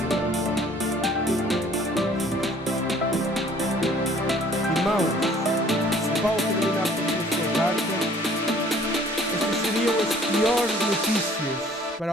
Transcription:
Already playing: D2 D3 F3 A3 D4 F4 A4, riser
0.10 F3 A3 D4 F4 A4 D5 F5, snare, closed hi-hat
0.22 D5
0.34 open hi-hat
0.45 A3 D4 F4 D5 E5, closed hi-hat
0.57 snare, closed hi-hat
0.80 A3 D4 F4 D5 F5, open hi-hat
0.92 closed hi-hat
1.03 G5, snare, closed hi-hat
1.15 A3 D4 F4 D5 E5 G5
1.26 F3 A3 D4 G4, open hi-hat
1.38 A3 D4 F4 D5 F5, closed hi-hat
1.50 F3 A3 D4 C5, snare, closed hi-hat
1.62 closed hi-hat
1.73 A3 D4 F4 D5 A5, open hi-hat
1.85 closed hi-hat
1.95 C2 C3 E3 G3 C4 E4 G4 C5 D5 E5, snare, closed hi-hat
2.20 open hi-hat
2.32 G3 C4 E4 C5 D5, closed hi-hat
2.43 snare, closed hi-hat
2.66 G3 C4 E4 C5 E5, open hi-hat
2.78 closed hi-hat
2.90 snare, closed hi-hat
3.01 G3 C4 E4 C5 D5 E5
3.12 E3 G3 C4 G4, open hi-hat
3.25 G3 C4 E4 C5 E5, closed hi-hat
3.36 snare, closed hi-hat
3.48 closed hi-hat
3.59 G3 C4 E4 C5 A5, open hi-hat
3.71 closed hi-hat
3.81 E3 G3 C4 E4 G4 C5 E5, snare, closed hi-hat
4.06 open hi-hat
4.18 G3 C4 E4 C5 D5, closed hi-hat
4.29 E5, snare, closed hi-hat
4.41 E5, closed hi-hat
4.52 G3 C4 E4 C5 E5, open hi-hat
4.64 G5, closed hi-hat
4.76 G5, snare, closed hi-hat
4.87 G3 C4 E4 C5 D5
4.98 E3 G3 C4 E4, open hi-hat
5.11 G3 C4 E4 C5 E5, closed hi-hat
5.22 E3 G3 C4 A4, snare, closed hi-hat
5.34 closed hi-hat
5.45 G3 C4 E4 C5 E5 A5, open hi-hat
5.57 closed hi-hat
5.68 A2 E3 A3 D4 E4 A4 D5 E5, snare, closed hi-hat, shaker
5.81 shaker
5.92 snare, open hi-hat, shaker
6.04 A3 D4 E4 D5 E5, closed hi-hat, shaker
6.15 snare, closed hi-hat, shaker
6.27 shaker
6.39 A3 D4 E4 D5 E5, snare, open hi-hat, shaker
6.50 closed hi-hat, shaker
6.61 A2 E3 A3 D4 E4 A4 D5 E5, snare, closed hi-hat, shaker
6.74 shaker
6.85 snare, open hi-hat, shaker
6.97 A3 D4 E4 D5 E5, closed hi-hat, shaker
7.08 snare, closed hi-hat, shaker
7.20 closed hi-hat, shaker
7.32 A3 D4 E4 D5 E5, snare, open hi-hat, shaker
7.43 closed hi-hat, shaker
7.54 A2 E3 A3 D4 E4 A4 D5 E5, snare, closed hi-hat, shaker
7.67 shaker
7.78 snare, open hi-hat, shaker
7.90 A3 D4 E4 D5 E5, closed hi-hat, shaker
8.01 snare, closed hi-hat, shaker
8.13 shaker
8.25 A3 D4 E4 D5 E5, snare, open hi-hat, shaker
8.36 closed hi-hat, shaker
8.47 A2 E3 A3 D4 E4 A4 D5 E5, snare, closed hi-hat, shaker
8.60 shaker
8.71 snare, open hi-hat, shaker
8.83 A3 D4 E4 D5 E5, closed hi-hat, shaker
8.94 snare, closed hi-hat, shaker
9.06 closed hi-hat, shaker
9.18 A3 D4 E4 D5 E5, snare, open hi-hat, shaker
9.29 closed hi-hat, shaker
9.40 G2 A2 E3 G3 A3 D4 E4 A4 D5 E5, snare, closed hi-hat, shaker
9.53 snare, shaker
9.64 snare, open hi-hat, shaker
9.76 A3 D4 E4 D5 E5, snare, closed hi-hat, shaker
9.86 A2 E3 A3 D4 E4 A4 D5 E5, snare, closed hi-hat, shaker
9.99 snare, shaker
10.11 snare, open hi-hat, shaker
10.22 A3 D4 E4 D5 E5, snare, closed hi-hat, shaker
10.33 A2 E3 A3 D4 E4 A4 D5 E5, snare, closed hi-hat, shaker
10.46 snare, shaker
10.57 snare, open hi-hat, shaker
10.69 A3 D4 E4 D5 E5, snare, closed hi-hat, shaker
10.79 A2 E3 A3 D4 E4 A4 D5 E5, snare, closed hi-hat, shaker
10.92 snare, closed hi-hat, shaker
11.04 snare, open hi-hat, shaker
11.15 A3 D4 E4 D5 E5, snare, closed hi-hat, shaker
11.27 A3 D4 E4 D5 E5
11.50 A3 D4 E4 D5 E5
11.73 A3 D4 E4 D5 E5
11.97 A3 D4 E4 D5 E5

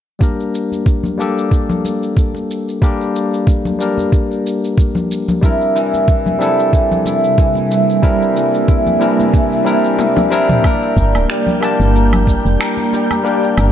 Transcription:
0.19 G3 A#3 D4 G4, kick, shaker
0.23 A#4
0.40 shaker
0.55 shaker
0.72 high conga, shaker
0.86 kick, shaker
1.03 high conga, low conga, shaker
1.18 G3 A#3 D4 G4 A4, shaker
1.38 shaker
1.51 kick, shaker
1.69 low conga, shaker
1.85 muted conga, shaker
2.03 shaker
2.17 kick, shaker
2.35 muted conga, shaker
2.51 shaker
2.69 shaker
2.82 G3 A#3 D4 G4 A#4, kick, shaker
3.01 shaker
3.16 shaker
3.34 shaker
3.47 kick, shaker
3.65 high conga, low conga, shaker
3.78 G3 A#3 D4 G4 A#4, shaker
3.98 muted conga, high conga, shaker
4.12 kick, shaker
4.32 shaker
4.46 shaker
4.64 shaker
4.78 kick, shaker
4.95 low conga, shaker
5.11 shaker
5.28 muted conga, low conga, shaker
5.41 C3 G3 C4 D4 E4, kick, shaker
5.45 A#4
5.59 G3, shaker
5.75 E3, shaker
5.94 high conga, shaker
6.08 E3, kick, shaker
6.26 high conga, low conga, shaker
6.38 G3 C4 D4 E4, shaker
6.42 A4
6.59 shaker
6.73 E3, kick, shaker
6.81 A#3
6.91 E4, low conga, shaker
7.06 E4, muted conga, shaker
7.24 shaker
7.38 E3, kick, shaker
7.55 muted conga, shaker
7.71 E3, shaker
7.78 D5
7.90 shaker
8.02 G3 C4 D4 E4 A#4, kick, shaker
8.22 shaker
8.36 E3, shaker
8.54 shaker
8.68 E4, kick, shaker
8.86 high conga, low conga, shaker
8.99 E3 G3 C4 D4 E4 A#4, shaker
9.19 muted conga, high conga, shaker
9.34 E3, kick, shaker
9.52 shaker
9.65 G3 C4 D4 E4 A#4, shaker
9.84 shaker
9.98 E3, high tom, shaker
10.17 high tom, low conga, shaker
10.30 G3 C4 D4 E4 A#4, shaker
10.49 mid tom, muted conga, low conga, shaker
10.63 G3 A#3 D4 G4 G5, kick, low woodblock, shaker
10.67 A#4
10.83 shaker
10.97 G1 A#4, kick, shaker
11.08 G4
11.14 D1, high conga, low woodblock, shaker
11.30 G3, finger snap, shaker
11.47 low conga, shaker
11.60 G3 A#3 D4 G4 A5, low woodblock, shaker
11.80 G1, shaker
11.91 D4
11.95 A#4, shaker
12.13 low conga, low woodblock, shaker
12.27 G3, kick, muted conga, shaker
12.45 F1, shaker
12.60 A#4, finger snap, low woodblock, shaker
12.77 muted conga, shaker
12.93 G3, muted conga, shaker
13.11 high conga, low woodblock, shaker
13.24 G3 A#3 D4 G4 A#4, shaker
13.44 shaker
13.58 G1 A#4, low woodblock, shaker

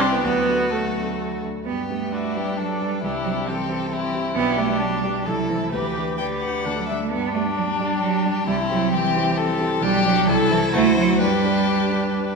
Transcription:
Already playing: C2 G3 G4
0.00 C4 E4 G4 C5
0.11 B3 B4
0.23 D2 F#3 B3 F#4 B4
0.48 D4 F#4 A4
0.71 F#3 A3 A4
0.96 D4 F#4 A4
1.44 D4 F#4 A4
1.65 G2 B3 G4
1.89 A3 D4 G4 B4
2.12 D4 E4 F#4
2.35 G3 D4 G4 B4
2.57 F#3 D4 A4
2.80 G3 D4 G4 B4
3.02 C2 G3 D4 E4 G4
3.24 F#3 C4 G4 C5
3.47 E3 C4 G4 A4
3.69 C4 G4 C5
3.91 C4 E4 G4
4.14 C4 G4 C5
4.35 B1 B3 D4 G4
4.57 G3 A3 G4 D5
4.80 F#3 D4
5.02 G3 G4 D5
5.24 C2 F#3 E4 A4
5.49 E3 A3 E4 C5
5.72 D2 E3 G4 B4
5.97 D4 G4 B4
6.18 D3 G4 B4 G5
6.41 D4 G4 B4 F#5
6.65 D2 D4 A4
6.78 F#3
6.89 G3 D4 A4 D5 E5
7.01 A3
7.11 G2 B3 D4 G4
7.34 A3 D4 G4 D5
7.57 F#3
7.78 G3 D4 G4 D5
8.01 F#3
8.24 G3 D4 G4 D5
8.47 C2 G3 C4 E4
8.70 F#3 E4 G4 C5
8.93 E3 G4
9.15 E4 G4 C5
9.37 A4
9.60 E4 G4 C5
9.81 B1 G3 D4 G4
10.04 F#3 D4 G4 D5
10.27 C2 E4 A4
10.50 E3 E4 A4 C5
10.74 D2 A3 F#4 C5
10.97 F#3 E4 F#4 C5
11.20 G2 G3 D4 G4 B4
11.44 D4 G4 B4
11.90 D4 G4 B4

